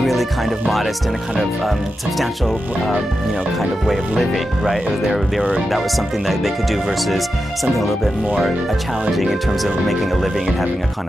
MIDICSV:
0, 0, Header, 1, 7, 480
1, 0, Start_track
1, 0, Key_signature, -2, "major"
1, 0, Tempo, 351083
1, 1371, Time_signature, 4, 2, 24, 8
1, 14950, End_track
2, 0, Start_track
2, 0, Title_t, "Accordion"
2, 0, Program_c, 0, 21
2, 166, Note_on_c, 0, 74, 110
2, 838, Note_off_c, 0, 74, 0
2, 891, Note_on_c, 0, 72, 92
2, 1114, Note_off_c, 0, 72, 0
2, 1134, Note_on_c, 0, 70, 81
2, 1802, Note_off_c, 0, 70, 0
2, 1857, Note_on_c, 0, 74, 71
2, 1963, Note_off_c, 0, 74, 0
2, 2102, Note_on_c, 0, 74, 78
2, 2543, Note_off_c, 0, 74, 0
2, 3755, Note_on_c, 0, 77, 84
2, 3986, Note_off_c, 0, 77, 0
2, 4001, Note_on_c, 0, 74, 98
2, 4729, Note_on_c, 0, 72, 88
2, 4748, Note_off_c, 0, 74, 0
2, 4954, Note_off_c, 0, 72, 0
2, 4977, Note_on_c, 0, 69, 95
2, 5699, Note_on_c, 0, 72, 59
2, 5716, Note_off_c, 0, 69, 0
2, 5806, Note_off_c, 0, 72, 0
2, 5940, Note_on_c, 0, 72, 84
2, 6383, Note_off_c, 0, 72, 0
2, 7612, Note_on_c, 0, 79, 68
2, 7720, Note_off_c, 0, 79, 0
2, 7839, Note_on_c, 0, 77, 103
2, 8292, Note_off_c, 0, 77, 0
2, 8325, Note_on_c, 0, 75, 78
2, 8435, Note_off_c, 0, 75, 0
2, 8563, Note_on_c, 0, 74, 84
2, 8674, Note_off_c, 0, 74, 0
2, 8804, Note_on_c, 0, 77, 94
2, 10674, Note_off_c, 0, 77, 0
2, 11463, Note_on_c, 0, 77, 85
2, 11681, Note_off_c, 0, 77, 0
2, 11703, Note_on_c, 0, 74, 93
2, 11929, Note_on_c, 0, 72, 77
2, 11944, Note_off_c, 0, 74, 0
2, 12037, Note_off_c, 0, 72, 0
2, 12166, Note_on_c, 0, 72, 79
2, 12414, Note_on_c, 0, 74, 87
2, 12416, Note_off_c, 0, 72, 0
2, 12521, Note_off_c, 0, 74, 0
2, 12655, Note_on_c, 0, 72, 91
2, 14275, Note_off_c, 0, 72, 0
2, 14950, End_track
3, 0, Start_track
3, 0, Title_t, "Clarinet"
3, 0, Program_c, 1, 71
3, 7608, Note_on_c, 1, 74, 91
3, 7717, Note_off_c, 1, 74, 0
3, 7856, Note_on_c, 1, 74, 82
3, 8301, Note_off_c, 1, 74, 0
3, 8345, Note_on_c, 1, 72, 67
3, 8450, Note_off_c, 1, 72, 0
3, 8577, Note_on_c, 1, 70, 70
3, 8684, Note_off_c, 1, 70, 0
3, 8821, Note_on_c, 1, 74, 81
3, 10682, Note_off_c, 1, 74, 0
3, 11453, Note_on_c, 1, 72, 94
3, 11676, Note_off_c, 1, 72, 0
3, 11699, Note_on_c, 1, 70, 74
3, 11919, Note_off_c, 1, 70, 0
3, 11942, Note_on_c, 1, 69, 68
3, 12047, Note_off_c, 1, 69, 0
3, 12177, Note_on_c, 1, 69, 65
3, 12397, Note_off_c, 1, 69, 0
3, 12406, Note_on_c, 1, 69, 85
3, 12515, Note_off_c, 1, 69, 0
3, 12647, Note_on_c, 1, 69, 76
3, 14271, Note_off_c, 1, 69, 0
3, 14950, End_track
4, 0, Start_track
4, 0, Title_t, "Clean electric guitar"
4, 0, Program_c, 2, 27
4, 0, Note_on_c, 2, 62, 66
4, 0, Note_on_c, 2, 65, 67
4, 0, Note_on_c, 2, 70, 69
4, 268, Note_off_c, 2, 62, 0
4, 271, Note_off_c, 2, 65, 0
4, 273, Note_off_c, 2, 70, 0
4, 888, Note_on_c, 2, 62, 67
4, 896, Note_on_c, 2, 65, 48
4, 897, Note_on_c, 2, 70, 66
4, 1226, Note_off_c, 2, 62, 0
4, 1226, Note_off_c, 2, 65, 0
4, 1230, Note_off_c, 2, 70, 0
4, 1856, Note_on_c, 2, 62, 68
4, 1865, Note_on_c, 2, 65, 52
4, 1865, Note_on_c, 2, 70, 82
4, 2190, Note_off_c, 2, 62, 0
4, 2192, Note_off_c, 2, 65, 0
4, 2194, Note_off_c, 2, 70, 0
4, 2811, Note_on_c, 2, 62, 68
4, 2821, Note_on_c, 2, 65, 65
4, 2821, Note_on_c, 2, 70, 86
4, 3149, Note_off_c, 2, 62, 0
4, 3149, Note_off_c, 2, 65, 0
4, 3152, Note_off_c, 2, 70, 0
4, 3770, Note_on_c, 2, 60, 63
4, 3780, Note_on_c, 2, 65, 56
4, 3782, Note_on_c, 2, 69, 72
4, 4108, Note_off_c, 2, 60, 0
4, 4108, Note_off_c, 2, 65, 0
4, 4113, Note_off_c, 2, 69, 0
4, 4734, Note_on_c, 2, 60, 60
4, 4742, Note_on_c, 2, 65, 56
4, 4745, Note_on_c, 2, 69, 72
4, 5071, Note_off_c, 2, 60, 0
4, 5071, Note_off_c, 2, 65, 0
4, 5074, Note_off_c, 2, 69, 0
4, 5692, Note_on_c, 2, 60, 68
4, 5701, Note_on_c, 2, 65, 61
4, 5706, Note_on_c, 2, 67, 79
4, 6029, Note_off_c, 2, 60, 0
4, 6031, Note_off_c, 2, 65, 0
4, 6035, Note_off_c, 2, 67, 0
4, 6651, Note_on_c, 2, 60, 78
4, 6662, Note_on_c, 2, 65, 67
4, 6662, Note_on_c, 2, 72, 84
4, 6989, Note_off_c, 2, 60, 0
4, 6991, Note_off_c, 2, 65, 0
4, 6993, Note_off_c, 2, 72, 0
4, 7617, Note_on_c, 2, 62, 64
4, 7620, Note_on_c, 2, 65, 61
4, 7632, Note_on_c, 2, 70, 67
4, 7951, Note_off_c, 2, 62, 0
4, 7954, Note_off_c, 2, 65, 0
4, 7956, Note_off_c, 2, 70, 0
4, 8580, Note_on_c, 2, 62, 68
4, 8586, Note_on_c, 2, 65, 59
4, 8593, Note_on_c, 2, 69, 72
4, 8913, Note_off_c, 2, 62, 0
4, 8916, Note_off_c, 2, 65, 0
4, 8919, Note_off_c, 2, 69, 0
4, 9530, Note_on_c, 2, 62, 76
4, 9536, Note_on_c, 2, 65, 77
4, 9550, Note_on_c, 2, 70, 73
4, 9775, Note_off_c, 2, 70, 0
4, 9781, Note_on_c, 2, 74, 68
4, 9868, Note_off_c, 2, 62, 0
4, 9873, Note_off_c, 2, 65, 0
4, 10000, Note_off_c, 2, 74, 0
4, 10018, Note_on_c, 2, 77, 68
4, 10235, Note_off_c, 2, 77, 0
4, 10251, Note_on_c, 2, 77, 72
4, 10475, Note_off_c, 2, 77, 0
4, 10488, Note_on_c, 2, 62, 87
4, 10497, Note_on_c, 2, 72, 83
4, 10499, Note_on_c, 2, 65, 70
4, 10504, Note_on_c, 2, 82, 59
4, 10719, Note_off_c, 2, 82, 0
4, 10738, Note_on_c, 2, 79, 72
4, 10827, Note_off_c, 2, 62, 0
4, 10830, Note_off_c, 2, 65, 0
4, 10832, Note_off_c, 2, 72, 0
4, 10959, Note_off_c, 2, 79, 0
4, 11443, Note_on_c, 2, 60, 64
4, 11451, Note_on_c, 2, 65, 61
4, 11461, Note_on_c, 2, 69, 67
4, 11783, Note_off_c, 2, 60, 0
4, 11788, Note_off_c, 2, 65, 0
4, 11790, Note_off_c, 2, 69, 0
4, 12404, Note_on_c, 2, 60, 69
4, 12410, Note_on_c, 2, 65, 62
4, 12416, Note_on_c, 2, 67, 61
4, 12743, Note_off_c, 2, 60, 0
4, 12747, Note_off_c, 2, 65, 0
4, 12748, Note_off_c, 2, 67, 0
4, 13369, Note_on_c, 2, 60, 78
4, 13377, Note_on_c, 2, 65, 78
4, 13385, Note_on_c, 2, 69, 84
4, 13706, Note_off_c, 2, 60, 0
4, 13708, Note_off_c, 2, 65, 0
4, 13708, Note_off_c, 2, 69, 0
4, 14322, Note_on_c, 2, 60, 78
4, 14329, Note_on_c, 2, 65, 69
4, 14338, Note_on_c, 2, 72, 66
4, 14660, Note_off_c, 2, 60, 0
4, 14665, Note_off_c, 2, 65, 0
4, 14667, Note_off_c, 2, 72, 0
4, 14950, End_track
5, 0, Start_track
5, 0, Title_t, "Grand piano"
5, 0, Program_c, 3, 0
5, 0, Note_on_c, 3, 34, 82
5, 219, Note_off_c, 3, 34, 0
5, 411, Note_on_c, 3, 38, 79
5, 603, Note_off_c, 3, 38, 0
5, 897, Note_on_c, 3, 38, 79
5, 1086, Note_off_c, 3, 38, 0
5, 1376, Note_on_c, 3, 34, 85
5, 2142, Note_off_c, 3, 34, 0
5, 2334, Note_on_c, 3, 38, 89
5, 2525, Note_off_c, 3, 38, 0
5, 2817, Note_on_c, 3, 38, 79
5, 3007, Note_off_c, 3, 38, 0
5, 3290, Note_on_c, 3, 29, 85
5, 4059, Note_off_c, 3, 29, 0
5, 4256, Note_on_c, 3, 33, 82
5, 4446, Note_off_c, 3, 33, 0
5, 4731, Note_on_c, 3, 33, 82
5, 4924, Note_off_c, 3, 33, 0
5, 5214, Note_on_c, 3, 29, 95
5, 5982, Note_off_c, 3, 29, 0
5, 6174, Note_on_c, 3, 33, 86
5, 6366, Note_off_c, 3, 33, 0
5, 6664, Note_on_c, 3, 31, 72
5, 6875, Note_off_c, 3, 31, 0
5, 6907, Note_on_c, 3, 33, 73
5, 7117, Note_off_c, 3, 33, 0
5, 7138, Note_on_c, 3, 34, 84
5, 7904, Note_off_c, 3, 34, 0
5, 8101, Note_on_c, 3, 38, 84
5, 8290, Note_off_c, 3, 38, 0
5, 8588, Note_on_c, 3, 38, 83
5, 8774, Note_off_c, 3, 38, 0
5, 9061, Note_on_c, 3, 34, 85
5, 9826, Note_off_c, 3, 34, 0
5, 10018, Note_on_c, 3, 38, 86
5, 10208, Note_off_c, 3, 38, 0
5, 10493, Note_on_c, 3, 38, 82
5, 10685, Note_off_c, 3, 38, 0
5, 10974, Note_on_c, 3, 29, 97
5, 11741, Note_off_c, 3, 29, 0
5, 11930, Note_on_c, 3, 33, 84
5, 12122, Note_off_c, 3, 33, 0
5, 12403, Note_on_c, 3, 33, 74
5, 12598, Note_off_c, 3, 33, 0
5, 12895, Note_on_c, 3, 29, 89
5, 13660, Note_off_c, 3, 29, 0
5, 13848, Note_on_c, 3, 33, 87
5, 14040, Note_off_c, 3, 33, 0
5, 14330, Note_on_c, 3, 33, 84
5, 14521, Note_off_c, 3, 33, 0
5, 14806, Note_on_c, 3, 34, 98
5, 14950, Note_off_c, 3, 34, 0
5, 14950, End_track
6, 0, Start_track
6, 0, Title_t, "Two-headed folk drums"
6, 411, Note_on_c, 9, 36, 78
6, 548, Note_off_c, 9, 36, 0
6, 657, Note_on_c, 9, 37, 71
6, 794, Note_off_c, 9, 37, 0
6, 893, Note_on_c, 9, 37, 87
6, 1030, Note_off_c, 9, 37, 0
6, 1374, Note_on_c, 9, 36, 73
6, 1510, Note_off_c, 9, 36, 0
6, 1851, Note_on_c, 9, 37, 71
6, 1988, Note_off_c, 9, 37, 0
6, 2332, Note_on_c, 9, 36, 76
6, 2469, Note_off_c, 9, 36, 0
6, 2807, Note_on_c, 9, 37, 78
6, 2944, Note_off_c, 9, 37, 0
6, 3289, Note_on_c, 9, 36, 75
6, 3426, Note_off_c, 9, 36, 0
6, 3765, Note_on_c, 9, 37, 81
6, 3901, Note_off_c, 9, 37, 0
6, 4251, Note_on_c, 9, 36, 80
6, 4387, Note_off_c, 9, 36, 0
6, 4728, Note_on_c, 9, 37, 94
6, 4865, Note_off_c, 9, 37, 0
6, 5213, Note_on_c, 9, 36, 76
6, 5350, Note_off_c, 9, 36, 0
6, 5691, Note_on_c, 9, 37, 77
6, 5828, Note_off_c, 9, 37, 0
6, 6175, Note_on_c, 9, 36, 70
6, 6311, Note_off_c, 9, 36, 0
6, 6411, Note_on_c, 9, 37, 69
6, 6548, Note_off_c, 9, 37, 0
6, 6653, Note_on_c, 9, 37, 90
6, 6790, Note_off_c, 9, 37, 0
6, 7137, Note_on_c, 9, 36, 78
6, 7274, Note_off_c, 9, 36, 0
6, 7611, Note_on_c, 9, 37, 87
6, 7748, Note_off_c, 9, 37, 0
6, 8099, Note_on_c, 9, 36, 70
6, 8236, Note_off_c, 9, 36, 0
6, 8575, Note_on_c, 9, 37, 92
6, 8711, Note_off_c, 9, 37, 0
6, 9058, Note_on_c, 9, 36, 74
6, 9195, Note_off_c, 9, 36, 0
6, 9534, Note_on_c, 9, 37, 87
6, 9670, Note_off_c, 9, 37, 0
6, 10015, Note_on_c, 9, 36, 76
6, 10151, Note_off_c, 9, 36, 0
6, 10491, Note_on_c, 9, 37, 95
6, 10628, Note_off_c, 9, 37, 0
6, 10971, Note_on_c, 9, 36, 72
6, 11108, Note_off_c, 9, 36, 0
6, 11447, Note_on_c, 9, 37, 83
6, 11584, Note_off_c, 9, 37, 0
6, 11927, Note_on_c, 9, 36, 81
6, 12064, Note_off_c, 9, 36, 0
6, 12405, Note_on_c, 9, 37, 92
6, 12542, Note_off_c, 9, 37, 0
6, 12889, Note_on_c, 9, 36, 73
6, 13026, Note_off_c, 9, 36, 0
6, 13368, Note_on_c, 9, 37, 72
6, 13505, Note_off_c, 9, 37, 0
6, 13846, Note_on_c, 9, 36, 73
6, 13982, Note_off_c, 9, 36, 0
6, 14324, Note_on_c, 9, 37, 94
6, 14326, Note_on_c, 9, 36, 73
6, 14461, Note_off_c, 9, 37, 0
6, 14463, Note_off_c, 9, 36, 0
6, 14805, Note_on_c, 9, 36, 81
6, 14942, Note_off_c, 9, 36, 0
6, 14950, End_track
7, 0, Start_track
7, 0, Title_t, "Drums"
7, 176, Note_on_c, 9, 73, 69
7, 313, Note_off_c, 9, 73, 0
7, 412, Note_on_c, 9, 63, 31
7, 418, Note_on_c, 9, 74, 68
7, 549, Note_off_c, 9, 63, 0
7, 555, Note_off_c, 9, 74, 0
7, 887, Note_on_c, 9, 63, 77
7, 895, Note_on_c, 9, 73, 63
7, 1024, Note_off_c, 9, 63, 0
7, 1031, Note_off_c, 9, 73, 0
7, 1135, Note_on_c, 9, 73, 68
7, 1271, Note_off_c, 9, 73, 0
7, 1374, Note_on_c, 9, 74, 67
7, 1380, Note_on_c, 9, 63, 33
7, 1510, Note_off_c, 9, 74, 0
7, 1516, Note_off_c, 9, 63, 0
7, 1852, Note_on_c, 9, 73, 68
7, 1855, Note_on_c, 9, 63, 88
7, 1989, Note_off_c, 9, 73, 0
7, 1991, Note_off_c, 9, 63, 0
7, 2097, Note_on_c, 9, 73, 69
7, 2234, Note_off_c, 9, 73, 0
7, 2333, Note_on_c, 9, 74, 66
7, 2335, Note_on_c, 9, 63, 32
7, 2470, Note_off_c, 9, 74, 0
7, 2471, Note_off_c, 9, 63, 0
7, 2809, Note_on_c, 9, 63, 85
7, 2812, Note_on_c, 9, 73, 64
7, 2945, Note_off_c, 9, 63, 0
7, 2949, Note_off_c, 9, 73, 0
7, 3054, Note_on_c, 9, 73, 72
7, 3191, Note_off_c, 9, 73, 0
7, 3293, Note_on_c, 9, 74, 64
7, 3299, Note_on_c, 9, 63, 33
7, 3430, Note_off_c, 9, 74, 0
7, 3436, Note_off_c, 9, 63, 0
7, 3772, Note_on_c, 9, 73, 66
7, 3773, Note_on_c, 9, 63, 84
7, 3909, Note_off_c, 9, 63, 0
7, 3909, Note_off_c, 9, 73, 0
7, 4011, Note_on_c, 9, 73, 73
7, 4148, Note_off_c, 9, 73, 0
7, 4254, Note_on_c, 9, 74, 65
7, 4256, Note_on_c, 9, 63, 29
7, 4390, Note_off_c, 9, 74, 0
7, 4393, Note_off_c, 9, 63, 0
7, 4729, Note_on_c, 9, 63, 83
7, 4730, Note_on_c, 9, 73, 64
7, 4865, Note_off_c, 9, 63, 0
7, 4867, Note_off_c, 9, 73, 0
7, 4972, Note_on_c, 9, 73, 63
7, 5109, Note_off_c, 9, 73, 0
7, 5209, Note_on_c, 9, 74, 69
7, 5213, Note_on_c, 9, 63, 35
7, 5346, Note_off_c, 9, 74, 0
7, 5349, Note_off_c, 9, 63, 0
7, 5692, Note_on_c, 9, 63, 81
7, 5692, Note_on_c, 9, 73, 61
7, 5829, Note_off_c, 9, 63, 0
7, 5829, Note_off_c, 9, 73, 0
7, 5933, Note_on_c, 9, 73, 64
7, 6070, Note_off_c, 9, 73, 0
7, 6175, Note_on_c, 9, 74, 62
7, 6176, Note_on_c, 9, 63, 30
7, 6311, Note_off_c, 9, 74, 0
7, 6313, Note_off_c, 9, 63, 0
7, 6405, Note_on_c, 9, 63, 74
7, 6542, Note_off_c, 9, 63, 0
7, 6655, Note_on_c, 9, 73, 63
7, 6791, Note_off_c, 9, 73, 0
7, 6894, Note_on_c, 9, 64, 80
7, 6900, Note_on_c, 9, 73, 75
7, 7031, Note_off_c, 9, 64, 0
7, 7037, Note_off_c, 9, 73, 0
7, 7135, Note_on_c, 9, 63, 36
7, 7142, Note_on_c, 9, 74, 65
7, 7272, Note_off_c, 9, 63, 0
7, 7279, Note_off_c, 9, 74, 0
7, 7613, Note_on_c, 9, 63, 88
7, 7623, Note_on_c, 9, 73, 69
7, 7750, Note_off_c, 9, 63, 0
7, 7760, Note_off_c, 9, 73, 0
7, 7862, Note_on_c, 9, 73, 69
7, 7999, Note_off_c, 9, 73, 0
7, 8099, Note_on_c, 9, 63, 28
7, 8101, Note_on_c, 9, 74, 68
7, 8236, Note_off_c, 9, 63, 0
7, 8238, Note_off_c, 9, 74, 0
7, 8572, Note_on_c, 9, 63, 85
7, 8576, Note_on_c, 9, 73, 68
7, 8709, Note_off_c, 9, 63, 0
7, 8713, Note_off_c, 9, 73, 0
7, 8822, Note_on_c, 9, 73, 73
7, 8958, Note_off_c, 9, 73, 0
7, 9054, Note_on_c, 9, 63, 31
7, 9058, Note_on_c, 9, 74, 68
7, 9191, Note_off_c, 9, 63, 0
7, 9195, Note_off_c, 9, 74, 0
7, 9529, Note_on_c, 9, 63, 80
7, 9538, Note_on_c, 9, 73, 66
7, 9666, Note_off_c, 9, 63, 0
7, 9674, Note_off_c, 9, 73, 0
7, 9774, Note_on_c, 9, 73, 64
7, 9910, Note_off_c, 9, 73, 0
7, 10012, Note_on_c, 9, 63, 32
7, 10013, Note_on_c, 9, 74, 60
7, 10149, Note_off_c, 9, 63, 0
7, 10149, Note_off_c, 9, 74, 0
7, 10486, Note_on_c, 9, 63, 77
7, 10491, Note_on_c, 9, 73, 66
7, 10623, Note_off_c, 9, 63, 0
7, 10628, Note_off_c, 9, 73, 0
7, 10731, Note_on_c, 9, 73, 68
7, 10868, Note_off_c, 9, 73, 0
7, 10963, Note_on_c, 9, 63, 35
7, 10970, Note_on_c, 9, 74, 60
7, 11100, Note_off_c, 9, 63, 0
7, 11107, Note_off_c, 9, 74, 0
7, 11445, Note_on_c, 9, 73, 58
7, 11448, Note_on_c, 9, 63, 86
7, 11582, Note_off_c, 9, 73, 0
7, 11584, Note_off_c, 9, 63, 0
7, 11684, Note_on_c, 9, 73, 62
7, 11821, Note_off_c, 9, 73, 0
7, 11928, Note_on_c, 9, 74, 66
7, 11929, Note_on_c, 9, 63, 35
7, 12065, Note_off_c, 9, 74, 0
7, 12066, Note_off_c, 9, 63, 0
7, 12403, Note_on_c, 9, 63, 85
7, 12409, Note_on_c, 9, 73, 72
7, 12540, Note_off_c, 9, 63, 0
7, 12545, Note_off_c, 9, 73, 0
7, 12645, Note_on_c, 9, 73, 66
7, 12782, Note_off_c, 9, 73, 0
7, 12886, Note_on_c, 9, 74, 69
7, 13023, Note_off_c, 9, 74, 0
7, 13361, Note_on_c, 9, 63, 84
7, 13367, Note_on_c, 9, 73, 66
7, 13497, Note_off_c, 9, 63, 0
7, 13504, Note_off_c, 9, 73, 0
7, 13610, Note_on_c, 9, 73, 70
7, 13747, Note_off_c, 9, 73, 0
7, 13847, Note_on_c, 9, 74, 69
7, 13851, Note_on_c, 9, 63, 31
7, 13984, Note_off_c, 9, 74, 0
7, 13988, Note_off_c, 9, 63, 0
7, 14324, Note_on_c, 9, 63, 78
7, 14329, Note_on_c, 9, 73, 71
7, 14460, Note_off_c, 9, 63, 0
7, 14466, Note_off_c, 9, 73, 0
7, 14562, Note_on_c, 9, 73, 68
7, 14699, Note_off_c, 9, 73, 0
7, 14805, Note_on_c, 9, 63, 37
7, 14806, Note_on_c, 9, 74, 70
7, 14941, Note_off_c, 9, 63, 0
7, 14943, Note_off_c, 9, 74, 0
7, 14950, End_track
0, 0, End_of_file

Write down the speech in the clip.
really kind of modest and a kind of um, substantial, um, you know, kind of way of living, right? It was, they were, they were, that was something that they could do versus something a little bit more uh, challenging in terms of making a living and having a kind